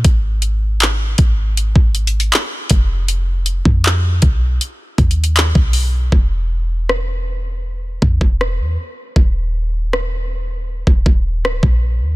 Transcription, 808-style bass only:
0.05 G#1
1.19 G#1
1.76 G#1
2.71 F1
3.66 F2
4.23 B1
4.98 D#2
5.55 B1
6.12 E1
8.02 E2
8.21 E1
8.59 E2
9.16 D#1
10.87 D#1
11.06 D#1
11.44 C#1
11.63 A#1
12.01 D#2

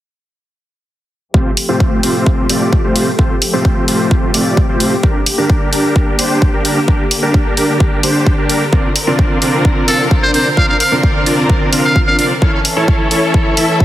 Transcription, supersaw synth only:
1.34 A3 C4 F4 G4 C5
1.69 A3 C4 F4 G4 C5
2.03 A3 C4 F4 G4 C5
2.50 A3 C4 F4 G4 D5
2.84 A3 C4 F4 G4 C5
3.19 A3 C4 F4 G4 C5
3.53 A3 C4 F4 G4 C5
3.88 A3 C4 F4 G4 C5
4.34 A3 C4 F4 G4 D5
4.69 A3 C4 F4 G4 C5
5.03 D4 G4 A#4
5.38 D4 G4 A#4
5.73 D4 G4 A#4
6.19 D4 G4 C5
6.53 D4 G4 A#4
6.88 D4 G4 A#4
7.23 D4 G4 A#4
7.57 D4 G4 A#4
8.03 D4 G4 C5
8.38 D4 G4 A#4
8.73 C4 D4 F4 A#4 D5
9.07 C4 D4 F4 A#4 D5
9.42 C4 D4 F4 A#4 D5
9.88 C4 D4 F4 A#4 F5
10.23 C4 D4 F4 A#4 D5
10.57 C4 D4 F4 A#4 D5
10.92 C4 D4 F4 A#4 D5
11.26 C4 D4 F4 A#4 D5
11.73 C4 D4 F4 A#4 F5
12.07 C4 D4 F4 A#4 D5
12.42 E4 A4 C#5
12.76 E4 A4 C#5
13.11 E4 A4 C#5
13.57 E4 A4 E5

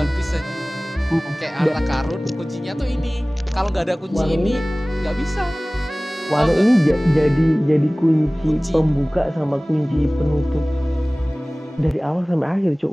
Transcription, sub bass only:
Already playing: C2
0.27 B1
0.95 C2
1.78 A#1
2.80 A#1
4.17 G1
5.73 G1
6.41 F#1
6.89 F1
8.25 E1
9.95 C2
11.18 B1
11.86 C2

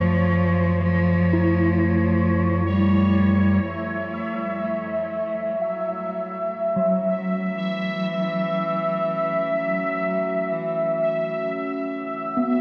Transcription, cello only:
Already playing: F3
2.67 G3
3.64 A3
4.60 A3
5.58 F#3
6.57 F#3
7.56 E3
9.54 F#3
10.52 E3

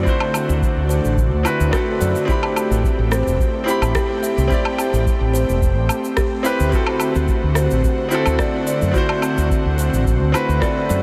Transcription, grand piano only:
Already playing: C4 E4 F#4 A4
0.03 C4 E4
0.07 F#4 C5
1.43 C4 E4 F#4 B4
1.71 C4 E4 F#4 A4
2.25 C4 E4 G4
2.31 B5
3.64 C4 E4
3.68 G4 B5
4.48 C4 E4 G4
4.54 D5
6.43 C4 E4 G4 B4
6.69 C4 E4 F#4
6.75 A4
8.09 C4 E4 F#4
8.14 A4
8.91 C4 E4
8.96 F#4 C5
10.32 C4 E4 F#4 B4
10.60 C4 E4 F#4 A4

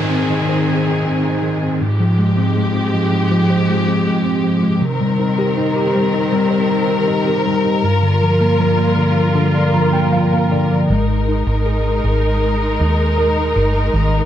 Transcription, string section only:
Already playing: D#3 C4 G#4
1.80 G#2 F3 G#3 G4
4.81 D#3 C4 A#4
7.83 G3 F4
10.90 G#3 D#4 A#4

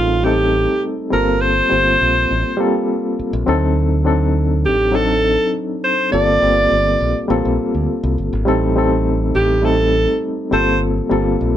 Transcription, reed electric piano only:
Already playing: G3 A3 C4 D#4 G#4 A4
0.23 G3 A3 C4 D#4 A4
1.10 G3 A#3 C4 F4 A4
1.70 G3 A#3 C4 F4 C5
2.57 G3 A#3 C4 F4 A4
3.46 F#3 C4 D4 D#4 A4
4.04 F#3 C4 D4 D#4 A4
4.92 F#3 C4 D4 D#4 A4
6.11 G3 A#3 C4 F4 A4
6.40 G3 A#3 C4 F4 G4
7.28 G3 A#3 C4 F4 A4
8.45 G3 A3 C4 D#4 A4
8.75 G3 A3 C4 D#4 A4
9.62 G3 A3 C4 D#4 A4
10.51 G3 A#3 C4 F4 A4
11.09 G3 A#3 C4 F4 A4

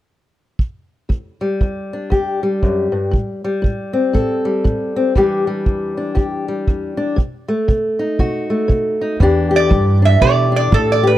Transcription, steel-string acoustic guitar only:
1.09 E2
1.41 G3
1.61 E2
1.93 D4
2.10 E2 G4
2.43 G3
2.63 F#2
2.92 G2
3.11 A2
3.44 G3
3.62 A2
3.93 C4
4.13 A2 A4
4.45 G3
4.64 A2
4.96 C4
5.15 E2 E3 G3 D4 G4
5.47 G3
5.66 E2
5.97 D4
6.15 E2 G4
6.48 G3
6.68 E2
6.97 D4
7.16 B2
7.48 A3
7.68 B2
7.99 D#4
8.19 B2 F#4
8.50 A3
8.68 B2
9.01 D#4
9.20 E2 E3 D4 G4
9.51 G4
9.69 E2
10.02 D4
10.21 E2 G4
10.52 D4
10.72 E2
11.03 G4

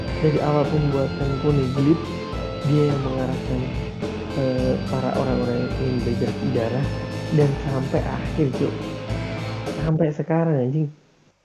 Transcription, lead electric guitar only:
Already playing: G5
0.36 E5
0.64 F5
0.91 F5
1.33 E5
1.49 E5
1.76 D5
2.04 C5
2.33 E5
4.31 G5
4.88 E5
5.15 F5
5.72 G5
6.56 A5
9.08 E4
9.37 C4

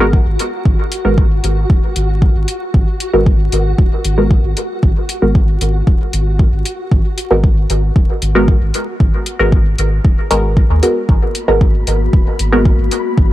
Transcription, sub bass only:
Already playing: G#1
0.26 G#1
0.65 G#1
1.05 G#1
1.44 G#1
1.70 D#1
1.96 G#1
2.35 G#1
2.74 G#1
3.13 G#1
3.52 G#1
3.78 D#1
4.04 G#1
4.44 G#1
4.83 G#1
5.22 G#1
5.61 G#1
5.87 D#1
6.13 G#1
6.52 G#1
6.91 G#1
7.31 G#1
7.70 G#1
7.96 D#1
8.22 G#1
8.61 G#1
9.00 G#1
9.39 G#1
9.78 G#1
10.04 D#1
10.31 G#1
10.70 D#2
11.09 G#1
11.48 G#1
11.87 G#1
12.13 D#1
12.39 G#1
12.78 G#1
13.18 G#1

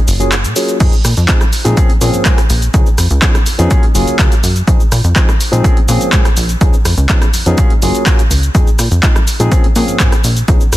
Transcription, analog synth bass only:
0.08 F#1
0.44 A#2
0.80 F2
1.05 A#2
1.17 F2
1.65 A#2
2.01 A#2
2.14 G#2
2.26 G#2
2.50 A#1
2.74 C#2
2.98 F2
3.10 C#2
3.47 F2
3.59 F2
3.95 F#1
4.07 C#2
4.19 C#2
4.43 F#2
4.68 F2
4.92 A#2
5.04 F2
5.53 A#2
5.88 A#2
6.01 G#2
6.13 G#2
6.37 A#1
6.61 C#2
6.85 F2
6.97 C#2
7.34 F2
7.46 F2
7.82 F#1
8.30 C#2
8.55 F2
8.79 A#2
8.91 F2
9.40 A#2
9.76 A#2
9.88 G#2
10.00 G#2
10.24 A#1
10.48 C#2
10.72 F2

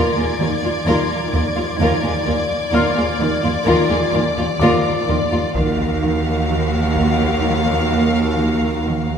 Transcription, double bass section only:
0.40 D#2
0.87 D#2
1.34 D#2
1.81 D#2
2.27 D#2
2.73 D#2
3.20 D#2
3.67 D#2
4.14 D#2
4.61 D#2
5.09 D#2
5.56 D#2

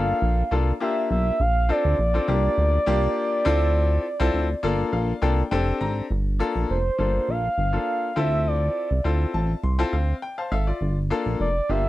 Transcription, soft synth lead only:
Already playing: F5
0.82 E5
1.11 E5
1.41 F5
1.70 D5
6.70 C5
7.30 F5
8.18 E5
8.47 D5
11.41 D5
11.70 E5

